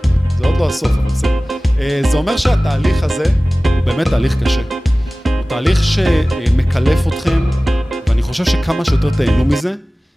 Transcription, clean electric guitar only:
X:1
M:4/4
L:1/16
Q:"Swing 16ths" 1/4=75
K:Fm
V:1 name="Clean electric guitar"
z2 [CFAc] [CFAc] z2 [CFAc] [CFAc] z2 [CEAc] [CEAc] z2 [CEAc] [CEAc] | z2 [CFAc] [CFAc] z2 [CFAc] [CFAc] z2 [CEAc] [CEAc] z2 [CEAc] [CEAc] | z2 [CFAc] [CFAc] z2 [CFAc] [CFAc] z2 [CEAc] [CEAc] z2 [CEAc] [CEAc] |]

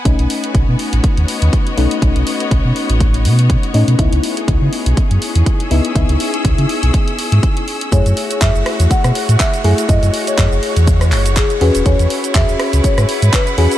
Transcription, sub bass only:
X:1
M:4/4
L:1/16
Q:"Swing 16ths" 1/4=122
K:F#dor
V:1 name="Sub bass" clef=bass
B,,, B,,, z2 B,,, B,, z A,,, z D,, z D,, z2 B,,, z | B,,, B,,, z2 B,,, B,, z A,,,3 B,,3 z A,, B,, | C,, C,, z2 C,, C, z B,,, z F,, z E,, z2 C,, z | C,, C,, z2 C,, C, z B,,, z3 G,, z4 |
F,, F,, z2 F,, F,,, z E,, z B,, z A,, z2 F,, z | F,, F,, z2 F,, F,,, z E,,3 F,,,3 z E,, E,,, | E,, E,, z2 E,, E,,, z C,, z G,, z G,, z2 E,, z |]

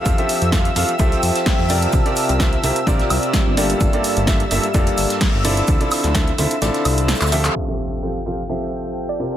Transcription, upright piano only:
X:1
M:4/4
L:1/16
Q:"Swing 16ths" 1/4=128
K:Cmix
V:1 name="Upright piano"
[F,CFGAf] [F,CFGAe]3 [F,CFGAf] z [F,CFGAf] z [F,CFGAe]6 [C,CFGBd]2- | [C,CFGBd] [C,CFGBd]3 [C,CFGBe] z [C,CFGBe] z [C,CFGBd]6 [G,,B,FGAd]2- | [G,,B,FGAd] [G,,B,FGAd]3 [G,,B,FGAe] z [G,,B,FGAe] z [G,,B,FGAd]6 [D,CEFAd]2- | [D,CEFAd] [D,CEFAd]3 [D,CEFAe] z [D,CEFAe] z [D,CEFAd]6 [F,CFGAe]2- |
[F,CFGAe] [F,CFGAe]3 [F,CFGAf] z [F,CFGAf] z [F,CFGAe]6 [C,CFGBd]2 |]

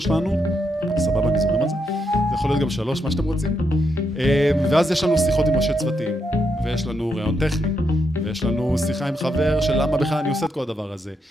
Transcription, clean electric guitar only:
X:1
M:4/4
L:1/16
Q:"Swing 16ths" 1/4=115
K:Bbmix
V:1 name="Clean electric guitar" clef=bass
A,2 z G,2 z F, D,2 E, G, F, E,2 G,2 | A,2 z G,2 z F, D,2 E, G, F, E,2 G,2 | A,2 z G,2 z F, D,2 E, G, z E,2 G,2 | A,2 z G,2 z F, D,2 E, G, F, E,2 G,2 |
A,2 z G,2 z F, F,2 E, G, z E,2 G,2 |]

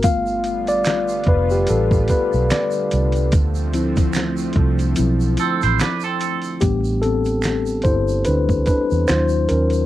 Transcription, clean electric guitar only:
X:1
M:4/4
L:1/16
Q:"Swing 16ths" 1/4=73
K:Ddor
V:1 name="Clean electric guitar"
z16 | z8 z2 [CA] [Ec] [DB] [CA]3 | z16 |]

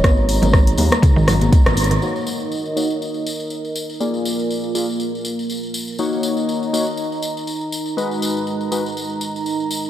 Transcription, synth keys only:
X:1
M:4/4
L:1/8
Q:"Swing 16ths" 1/4=121
K:Ebm
V:1 name="Synth keys"
z8 | [B,EGd]3 [B,EGd] z4 | [B,FA=d]3 [B,FAd] z4 | [B,EGd]3 [B,EGd] z4 |
[A,EGc]3 [A,EGc] z4 |]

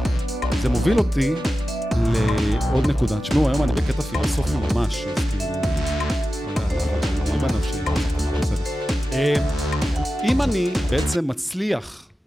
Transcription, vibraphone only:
X:1
M:4/4
L:1/16
Q:"Swing 16ths" 1/4=129
K:Ddor
V:1 name="Vibraphone"
z8 z2 B z3 e2- | e z4 g g z8 z | z8 z2 c z3 e2- | e e4 z4 c c z4 z |
z8 z2 c z3 e2- | e z4 ^f f z8 z |]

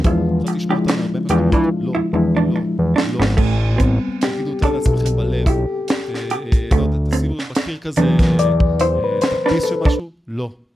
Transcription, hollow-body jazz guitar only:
X:1
M:4/4
L:1/16
Q:"Swing 16ths" 1/4=72
K:Em
V:1 name="Hollow-body jazz guitar"
E z2 G z2 G D z E z D z2 D B, | A, z C z3 D z3 E z3 G z | A, z C z3 D z3 E z2 D z D |]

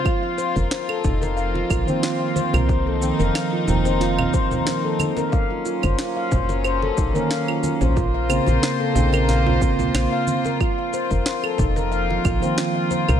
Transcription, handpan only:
X:1
M:4/4
L:1/16
Q:"Swing 16ths" 1/4=91
K:none
V:1 name="Handpan"
F f c _B c A _E B f F F c F f c B | c A _E _B f F F c F f c B c A E B | f F F c F f c _B c A _E B f F F c | F f c _B c A _E B f F C F c f C B |
F f c _B c A _E B f F F c F f c B |]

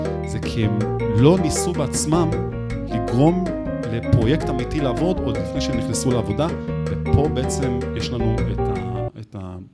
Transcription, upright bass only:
X:1
M:4/4
L:1/8
Q:1/4=158
K:Ebmix
V:1 name="Upright bass" clef=bass
E,,3 B,,,3 E,,2- | E,,3 B,,,2 B,,, A,,,2- | A,,,3 E,,3 A,,,2- | A,,,3 E,,2 D,, E,,2- |
E,,3 E,,3 E,,2- | E,,3 B,,,3 B,,,2 |]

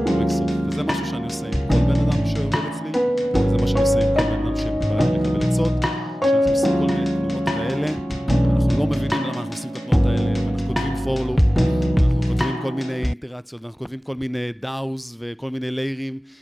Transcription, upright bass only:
X:1
M:4/4
L:1/16
Q:"Swing 16ths" 1/4=73
K:G#m
V:1 name="Upright bass" clef=bass
D,,6- D,, C,, B,,,2 G,,,2 z4 | G,,,6- G,,, G,,, C,,2 B,,,2 z3 C,, | D,,6- D,, C,, B,,,2 G,,,2 z4 | G,,,6- G,,, G,,, C,,2 B,,,2 z3 C,, |]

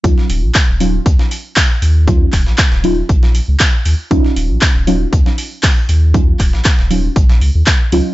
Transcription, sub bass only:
X:1
M:4/4
L:1/16
Q:"Swing 16ths" 1/4=118
K:Ebm
V:1 name="Sub bass" clef=bass
E,, z E,,, B,,, z E,,,2 z E,, z4 z E,,2- | E,, z E,,, B,,, z E,,,2 z B,,,2 z D,, z2 E,, z | E,, z E,,, B,,, z E,,,2 z E,, z4 z E,,2- | E,, z E,,, B,,, z E,,,2 z B,,,2 D,, E,, z2 D,, z |]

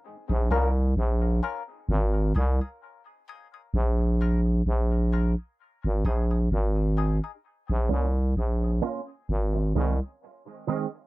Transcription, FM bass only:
X:1
M:4/4
L:1/16
Q:"Swing 16ths" 1/4=65
K:Bbm
V:1 name="FM bass" clef=bass
z B,,, C,,2 B,,,2 z2 A,,,2 C,, z4 z | B,,,4 B,,,3 z2 A,,, B,,,2 A,,,3 z | z B,,, C,,2 B,,,2 z2 A,,,2 C,, z4 z |]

